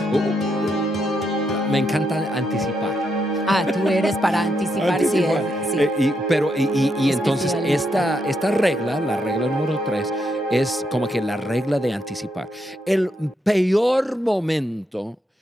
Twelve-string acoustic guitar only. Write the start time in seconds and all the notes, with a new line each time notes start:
Already playing: D#3 G#3
0.14 C4
0.41 G4
0.67 C4
0.94 G4
1.22 C4
1.49 G#3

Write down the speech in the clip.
Uh, uh, uh, me encanta anticipar. Ah, tú eres para anticipar. sí, Anticipar. es- sí. Eh, y, pero, y, y- y entonces esta, esta regla, la regla número tres, es como que la regla de anticipar. El peor momento